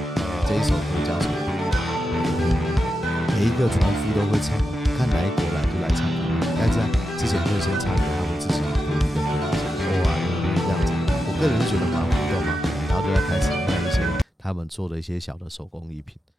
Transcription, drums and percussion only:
0.16 snare, open hi-hat
0.43 kick
0.68 kick, open hi-hat
1.20 snare, open hi-hat
1.72 kick, crash
2.24 snare, open hi-hat
2.51 kick
2.77 kick, open hi-hat
3.28 snare, open hi-hat
3.68 snare
3.81 kick, open hi-hat
4.33 snare, open hi-hat
4.60 kick
4.85 kick, open hi-hat
5.12 kick
5.38 snare, open hi-hat
5.64 kick
5.89 kick, crash
6.42 snare, open hi-hat
6.68 kick
6.94 kick, open hi-hat
7.45 snare, open hi-hat
7.97 kick, open hi-hat
8.49 snare, open hi-hat
8.75 kick
9.01 kick, open hi-hat
9.52 snare, open hi-hat
9.92 snare
10.04 kick, crash
10.56 snare, open hi-hat
10.82 kick
11.08 kick, open hi-hat
11.60 snare, open hi-hat
12.12 kick, open hi-hat
12.64 snare, open hi-hat
12.90 kick
13.16 kick, open hi-hat
13.42 kick
13.68 snare, open hi-hat
13.94 kick

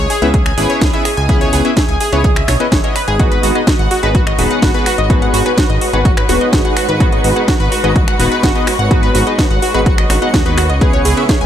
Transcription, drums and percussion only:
0.10 open hi-hat
0.22 closed hi-hat
0.34 kick, closed hi-hat
0.46 finger snap, closed hi-hat
0.58 open hi-hat
0.70 closed hi-hat
0.81 kick, snare, closed hi-hat
0.93 closed hi-hat
1.05 finger snap, open hi-hat
1.17 closed hi-hat
1.29 kick, closed hi-hat
1.41 closed hi-hat
1.53 open hi-hat
1.65 closed hi-hat
1.77 kick, snare, closed hi-hat
1.89 closed hi-hat
2.00 open hi-hat
2.12 closed hi-hat
2.24 kick, closed hi-hat
2.36 finger snap, closed hi-hat
2.48 finger snap, snare, open hi-hat
2.60 closed hi-hat
2.72 kick, snare, closed hi-hat
2.84 closed hi-hat
2.96 finger snap, open hi-hat
3.08 closed hi-hat
3.19 kick, closed hi-hat
3.32 closed hi-hat
3.43 open hi-hat
3.55 closed hi-hat
3.67 kick, snare, closed hi-hat
3.79 closed hi-hat
3.91 open hi-hat
4.03 closed hi-hat
4.15 kick, closed hi-hat
4.27 finger snap, closed hi-hat
4.39 open hi-hat
4.51 closed hi-hat
4.62 kick, snare, closed hi-hat
4.74 closed hi-hat
4.86 finger snap, open hi-hat
4.98 closed hi-hat
5.10 kick, closed hi-hat
5.22 closed hi-hat
5.34 open hi-hat
5.46 closed hi-hat
5.58 kick, snare, closed hi-hat
5.70 closed hi-hat
5.81 open hi-hat
5.93 closed hi-hat
6.05 kick, closed hi-hat
6.17 finger snap, closed hi-hat
6.29 snare, open hi-hat
6.41 closed hi-hat
6.53 kick, snare, closed hi-hat
6.65 closed hi-hat
6.77 finger snap, open hi-hat
6.89 closed hi-hat
7.00 kick, closed hi-hat
7.12 closed hi-hat
7.24 open hi-hat
7.36 closed hi-hat
7.48 kick, snare, closed hi-hat
7.60 closed hi-hat
7.72 open hi-hat
7.84 closed hi-hat
7.96 kick, closed hi-hat
8.08 finger snap, closed hi-hat
8.20 open hi-hat
8.32 closed hi-hat
8.43 kick, snare, closed hi-hat
8.55 closed hi-hat
8.67 finger snap, open hi-hat
8.79 closed hi-hat
8.91 kick, closed hi-hat
9.03 closed hi-hat
9.15 open hi-hat
9.27 closed hi-hat
9.38 kick, snare, closed hi-hat
9.51 closed hi-hat
9.62 open hi-hat
9.74 closed hi-hat
9.86 kick, closed hi-hat
9.98 finger snap, closed hi-hat
10.10 finger snap, snare, open hi-hat
10.22 closed hi-hat
10.34 kick, snare, closed hi-hat
10.46 closed hi-hat
10.58 finger snap, open hi-hat
10.70 closed hi-hat
10.81 kick, closed hi-hat
10.93 closed hi-hat
11.05 open hi-hat, ride
11.17 closed hi-hat
11.29 kick, snare, closed hi-hat
11.41 closed hi-hat

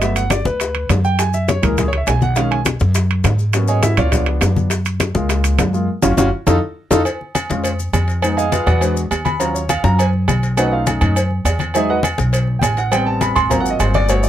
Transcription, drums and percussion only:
0.02 high bongo, high conga, high timbale, maracas
0.16 high conga, high timbale, maracas
0.30 high bongo, high conga, high timbale, low timbale, maracas
0.45 high conga, maracas
0.60 high bongo, high conga, high timbale, maracas
0.75 high conga, high timbale
0.89 high bongo, low bongo, high conga, high timbale, low timbale, maracas
1.04 high conga, maracas
1.19 high bongo, high conga, high timbale, maracas
1.33 high conga, maracas
1.48 high bongo, high conga, high timbale, low timbale, maracas
1.63 high bongo, high conga, low conga, high timbale, maracas
1.78 high bongo, high conga, low conga, high timbale, maracas
1.92 high bongo, high conga, high timbale
2.07 high bongo, low bongo, high conga, high timbale, low timbale, maracas
2.21 high bongo, high conga, maracas
2.36 high bongo, high conga, high timbale, maracas
2.52 high conga, high timbale
2.65 high bongo, high conga, high timbale, low timbale, maracas
2.80 high conga, maracas
2.95 high bongo, high conga, high timbale, maracas
3.11 high conga, high timbale
3.24 high bongo, low bongo, high conga, high timbale, low timbale, maracas
3.39 high conga, maracas
3.53 high bongo, high conga, high timbale, maracas
3.68 high conga, maracas
3.83 high bongo, high conga, high timbale, low timbale, maracas
3.97 high bongo, high conga, low conga, high timbale, maracas
4.12 high bongo, high conga, low conga, high timbale, maracas
4.26 high bongo, high conga, high timbale
4.41 high bongo, low bongo, high conga, high timbale, low timbale, maracas
4.55 high bongo, high conga, maracas
4.70 high bongo, high conga, high timbale, maracas
4.85 high conga, high timbale, maracas
5.00 high bongo, high conga, high timbale, low timbale, maracas
5.15 high conga, maracas
5.29 high bongo, high conga, high timbale, maracas
5.44 high conga, high timbale, maracas
5.58 high bongo, low bongo, high conga, high timbale, low timbale, maracas
5.73 high conga, maracas
6.02 high bongo, high conga, high timbale, maracas
6.17 high bongo, high conga, high timbale, maracas
6.47 high bongo, high conga, high timbale, maracas
6.91 high bongo, high conga, high timbale, maracas
7.05 cowbell, high conga, low agogo, maracas
7.21 high conga
7.35 cowbell, high conga, low timbale, low agogo, maracas
7.50 cowbell, high conga, maracas
7.64 cowbell, high conga, low agogo, maracas
7.79 high conga, maracas
7.93 cowbell, high conga, low timbale, low agogo, maracas
8.08 cowbell, high conga, maracas
8.22 cowbell, high conga, low agogo, maracas
8.37 high conga, maracas
8.52 cowbell, high conga, low timbale, low agogo, maracas
8.67 cowbell, high conga, low conga, low agogo, maracas
8.81 cowbell, high conga, low agogo, maracas
8.97 high conga, maracas
9.11 cowbell, high conga, low timbale, low agogo, maracas
9.25 cowbell, high conga, low agogo, maracas
9.40 cowbell, high conga, low agogo, maracas
9.55 high conga, maracas
9.69 cowbell, high conga, low timbale, low agogo, maracas
9.84 cowbell, high conga, maracas
9.99 cowbell, high conga, low agogo, maracas
10.13 high conga
10.28 cowbell, high conga, low timbale, low agogo, maracas
10.43 cowbell, high conga, maracas
10.57 cowbell, high conga, low agogo, maracas
10.72 high conga
10.87 cowbell, high conga, low timbale, low agogo, maracas
11.01 cowbell, high conga, low conga, low agogo, maracas
11.16 cowbell, high conga, low agogo, maracas
11.31 high conga
11.45 cowbell, high conga, low timbale, low agogo, maracas
11.59 cowbell, high conga, low agogo, maracas
11.74 cowbell, high conga, low agogo, maracas
11.89 high conga
12.03 cowbell, high conga, low timbale, low agogo, maracas
12.18 cowbell, high conga, maracas
12.32 cowbell, high conga, low agogo, maracas
12.47 high conga
12.62 cowbell, high conga, low timbale, low agogo, maracas
12.77 cowbell, high conga, maracas
12.91 cowbell, high conga, low agogo, maracas
13.07 high conga
13.21 cowbell, high conga, low timbale, low agogo, maracas
13.36 cowbell, high conga, low conga, low agogo, maracas
13.51 cowbell, high conga, low conga, low agogo, maracas
13.66 maracas
13.80 cowbell, high conga, low timbale, low agogo, maracas
13.94 cowbell, high conga, low agogo, maracas
14.09 cowbell, high conga, low agogo, maracas
14.23 high conga, maracas

